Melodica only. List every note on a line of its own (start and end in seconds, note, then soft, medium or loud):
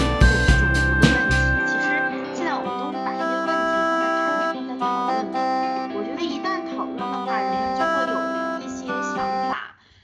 0.00 0.23 D5 loud
0.22 2.07 C5 medium
2.65 2.90 B3 medium
2.93 3.21 C4 medium
3.19 3.45 E4 loud
3.46 4.51 E4 loud
4.80 5.09 B3 loud
5.07 5.20 C4 loud
5.34 5.85 C4 loud
7.00 7.24 B3 medium
7.27 7.82 C4 medium
7.80 8.05 E4 loud
8.06 8.57 E4 loud
8.88 9.16 D4 medium
9.16 9.53 C4 loud